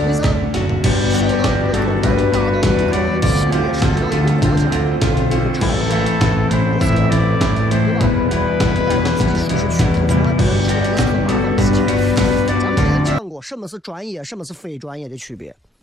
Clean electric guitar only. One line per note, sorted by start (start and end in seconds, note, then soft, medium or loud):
0.00 0.83 D3 medium
0.00 0.23 A3 medium
0.00 0.83 D4 medium
0.24 0.84 A3 medium
0.54 0.84 F#4 medium
0.84 1.11 G3 loud
0.84 1.13 B3 loud
0.84 1.13 D4 loud
0.84 1.13 F#4 loud
1.13 1.41 G3 medium
1.13 1.42 B3 medium
1.13 1.43 D4 medium
1.13 1.43 F#4 medium
1.42 1.71 G3 medium
1.42 1.72 B3 medium
1.42 1.73 D4 medium
1.42 1.73 F#4 medium
1.73 2.01 G3 medium
1.73 2.02 B3 loud
1.73 2.02 D4 loud
1.73 2.02 F#4 loud
2.02 2.30 G3 medium
2.02 2.31 B3 medium
2.02 2.31 D4 medium
2.02 2.32 F#4 medium
2.32 2.60 G3 loud
2.32 2.61 B3 loud
2.32 2.61 D4 medium
2.32 2.62 F#4 loud
2.61 2.91 G3 medium
2.61 2.91 B3 medium
2.61 2.92 D4 medium
2.61 2.92 F#4 loud
2.92 3.20 G3 medium
2.92 3.21 B3 medium
2.92 3.21 D4 medium
2.92 3.21 F#4 medium
3.21 3.50 D3 medium
3.21 3.51 A3 medium
3.21 3.52 C4 loud
3.21 3.51 F4 loud
3.51 3.79 D3 medium
3.51 3.81 A3 medium
3.51 3.81 C4 medium
3.51 3.81 F4 loud
3.81 4.09 D3 medium
3.81 4.10 A3 medium
3.81 4.11 C4 medium
3.81 4.10 F4 loud
4.10 4.39 D3 medium
4.10 4.39 A3 loud
4.10 4.40 C4 medium
4.10 4.41 F4 loud
4.40 4.69 D3 medium
4.40 4.70 A3 medium
4.40 4.70 C4 medium
4.40 4.70 F4 medium
4.70 4.99 D3 medium
4.70 5.00 A3 loud
4.70 5.00 C4 loud
4.70 5.00 F4 loud
5.00 5.29 D3 medium
5.00 5.29 A3 medium
5.00 5.30 C4 loud
5.00 5.30 F4 loud
5.30 5.59 D3 medium
5.30 5.59 A3 medium
5.30 5.59 C4 medium
5.30 5.60 F4 medium
5.60 5.88 A2 loud
5.60 5.90 E3 medium
5.60 5.89 A3 medium
5.60 5.90 C4 loud
5.60 5.90 E4 loud
5.89 6.18 A2 medium
5.89 6.20 E3 medium
5.89 6.19 A3 medium
5.89 6.20 C4 loud
5.89 6.21 E4 loud
6.19 6.48 A2 medium
6.19 6.50 E3 medium
6.19 6.49 A3 loud
6.19 6.50 C4 medium
6.19 6.51 E4 medium
6.50 6.79 A2 medium
6.50 6.79 E3 medium
6.50 6.80 A3 loud
6.50 6.80 C4 loud
6.50 6.80 E4 loud
6.80 7.09 A2 medium
6.80 7.10 E3 medium
6.80 7.10 A3 medium
6.80 7.10 C4 medium
6.80 7.11 E4 medium
7.10 7.38 A2 medium
7.10 7.39 E3 medium
7.10 7.39 A3 loud
7.10 7.40 C4 loud
7.10 7.40 E4 loud
7.39 7.69 A2 medium
7.39 7.70 E3 medium
7.39 7.70 A3 loud
7.39 7.70 C4 loud
7.39 7.71 E4 medium
7.70 7.98 A2 medium
7.70 7.99 E3 medium
7.70 7.99 A3 medium
7.70 7.99 C4 medium
7.70 7.99 E4 medium
7.99 8.28 E2 medium
7.99 8.28 B2 loud
7.99 8.29 E3 medium
7.99 8.30 G3 medium
7.99 8.30 B3 loud
7.99 8.30 E4 loud
8.29 8.58 E2 medium
8.29 8.59 B2 medium
8.29 8.59 E3 medium
8.29 8.60 G3 medium
8.29 8.60 B3 medium
8.29 8.60 E4 loud
8.59 8.88 E2 medium
8.59 8.89 B2 medium
8.59 8.88 E3 loud
8.59 8.90 G3 medium
8.59 8.90 B3 medium
8.59 8.90 E4 medium
8.89 9.18 E2 medium
8.89 9.19 B2 medium
8.89 9.19 E3 loud
8.89 9.20 G3 medium
8.89 9.20 B3 medium
8.89 9.20 E4 loud
9.20 9.47 E2 medium
9.20 9.47 B2 medium
9.20 9.47 E3 medium
9.20 9.48 G3 medium
9.20 9.49 B3 loud
9.20 9.49 E4 loud
9.48 9.77 E2 loud
9.48 9.77 B2 loud
9.48 9.78 E3 loud
9.48 9.79 G3 loud
9.48 9.79 B3 loud
9.48 9.79 E4 loud
9.78 10.07 E2 medium
9.78 10.07 B2 medium
9.78 10.08 E3 medium
9.78 10.08 G3 medium
9.78 10.08 B3 medium
9.78 10.09 E4 medium
10.08 10.37 E2 medium
10.08 10.37 B2 medium
10.08 10.37 E3 medium
10.08 10.36 G3 medium
10.08 10.37 B3 medium
10.08 10.37 E4 loud
10.37 10.66 G3 medium
10.37 10.67 B3 loud
10.37 10.68 D4 medium
10.37 10.68 F#4 loud
10.68 10.96 G3 medium
10.68 10.97 B3 medium
10.68 10.98 D4 loud
10.68 10.98 F#4 medium
10.97 11.27 G3 medium
10.97 11.27 B3 medium
10.97 11.28 D4 medium
10.97 11.27 F#4 medium
11.28 11.55 G3 medium
11.28 11.56 B3 medium
11.28 11.56 D4 medium
11.28 11.57 F#4 loud
11.56 11.86 G3 medium
11.56 11.86 B3 medium
11.56 11.86 D4 medium
11.56 11.87 F#4 medium
11.87 12.16 G3 medium
11.87 12.17 B3 loud
11.87 12.17 D4 loud
11.87 12.17 F#4 loud
12.17 12.47 G3 medium
12.17 12.47 B3 medium
12.17 12.47 D4 medium
12.17 12.48 F#4 medium
12.48 12.76 G3 medium
12.48 12.76 B3 loud
12.48 12.76 D4 loud
12.48 12.76 F#4 loud
12.77 13.05 D3 medium
12.77 13.06 F3 medium
12.77 13.07 C4 loud
12.77 13.07 D4 loud
12.77 13.08 A4 loud
13.06 13.19 D3 medium
13.06 13.19 F3 medium
13.06 13.19 C4 loud
13.06 13.19 D4 medium
13.06 13.19 A4 medium